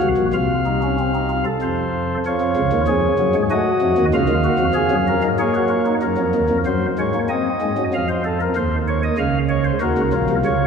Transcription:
Already playing: F#4
0.02 C2 C3
0.17 A#1 A#2
0.34 C2 C3 F4 F5
0.66 D#4
0.83 C#4
0.99 C4
1.15 D#4
1.30 F4
1.45 A4
1.62 F2 F3 C5
2.26 F2 F3 F4 C#5
2.41 F2 F3
2.57 C#2 C#3
2.73 D#2 D#3
2.88 F2 F3 G#4
3.19 F#2 F#3
3.35 G#2 G#3
3.50 A3 F#4 D#5
3.82 F2 F3
3.98 D#2 D#3
4.14 C#2 C#3 F4 F5
4.29 D#2 D#3
4.44 F#4
4.59 F2 F3
4.74 F2 F3 G#4
4.91 F#2 F#3
5.08 A#4
5.23 G#2 G#3
5.39 A#3 G#4 C#5
5.55 F#4
5.69 F4
5.86 D#4
6.02 F#2 F#3 A#4
6.18 F2 F3
6.35 D#2 D#3
6.50 F2 F3
6.66 F#2 F#3 C5
6.99 G#2 G#3 C#5
7.14 A#3
7.29 C4 D#5
7.62 G#2 G#3
7.78 F#2 F#3
7.94 F2 F3 F5
8.09 C5
8.25 A4
8.41 A#4
8.56 D#2 D#3 C5
8.88 C#5
9.03 D#5
9.18 C#2 C#3 F5
9.49 C#5
9.65 C5
9.81 D#2 D#3 F#4 A#4
9.98 C#2 C#3
10.13 A#1 A#2 F4
10.30 C2 C3
10.45 C#2 C#3 C#5

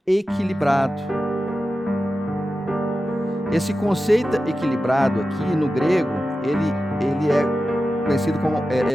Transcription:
0.28 G2
0.69 D3
1.09 A#3 D4 G4
1.48 A#3
1.86 G2
2.27 D3
2.67 A#3 D4 G4
3.08 A#3
3.46 G2
3.85 D3
4.23 C4 D4 F#4
4.62 C4
5.01 G2
5.40 D3
5.80 C4 D4 F#4
6.16 C4
6.54 G2
6.91 D3
7.30 A#3 D4 G4
7.68 A#3
8.06 G2
8.44 D3
8.82 A#3 D4 G4

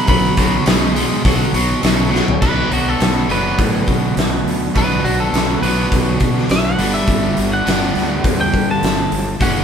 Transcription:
0.07 B1 B2 F#3 B5, kick, open hi-hat
0.37 B1 B2 F#3, kick, open hi-hat
0.66 B1 B2 G#3, snare, open hi-hat
0.95 B2 G#3, open hi-hat
1.24 B1 B2 F#3, kick, open hi-hat
1.53 B1 B2 F#3, open hi-hat
1.82 B1 B2 F#3, snare, open hi-hat
2.10 B2 F#3
2.15 snare
2.28 floor tom
2.41 B1 B2 F#3 B3 D4 B4, kick, crash
2.71 B1 F#4, open hi-hat
2.89 A4
3.00 B1, snare, open hi-hat
3.28 F#1 B2 F#3 B3 D4 B4, open hi-hat
3.59 A2, kick, open hi-hat
3.88 B2, kick, open hi-hat
4.16 B1, snare, open hi-hat
4.44 D2, open hi-hat
4.75 B1 B2 F#3 B3 D4 B4, kick, open hi-hat
5.03 B1 F#4, open hi-hat
5.20 A4
5.32 B1, snare, open hi-hat
5.62 B1 B2 F#3 B3 D4 B4, open hi-hat
5.92 B1, kick, open hi-hat
6.20 B2, kick, open hi-hat
6.38 snare
6.49 B1 E5, snare, open hi-hat
6.65 F#5
6.77 G1 G2 D3 G3 B3 D4, open hi-hat
6.94 E5
7.07 G1, kick, open hi-hat
7.37 G1, open hi-hat
7.53 F#5
7.65 G1 G2 D3 G3 B3 D4, snare, open hi-hat
7.95 D2, snare, open hi-hat
8.24 E2, kick, open hi-hat
8.41 G5
8.54 G2, kick, open hi-hat
8.71 A5
8.82 G1, snare, open hi-hat
9.11 G1, open hi-hat
9.40 F#1 F#2 C#3 F#3 A#3 C#4 F#5, kick, open hi-hat

